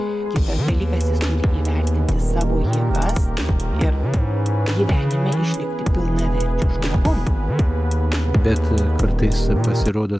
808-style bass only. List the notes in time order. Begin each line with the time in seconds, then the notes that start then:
0.36 G#1
0.57 D#3
0.68 D#2
1.44 D#2
2.08 D#1
2.62 A#2
2.89 D#1
3.16 D#1
3.38 D#2
3.49 D#1
3.70 D#2
3.81 C#2
4.03 C#3
4.14 G#2
4.89 C#3
5.32 E3
5.86 E1
6.62 E1
6.94 E1
7.05 E1
7.27 G#1
7.48 D#3
7.59 D#2
8.34 D#2
8.99 D#1
9.53 A#2
9.80 D#1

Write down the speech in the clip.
Kitas dalykas, jis turi įvertinti savo jėgas ir gyvenime išlikti pilnaverčių žmogum. Bet kartais pasirodo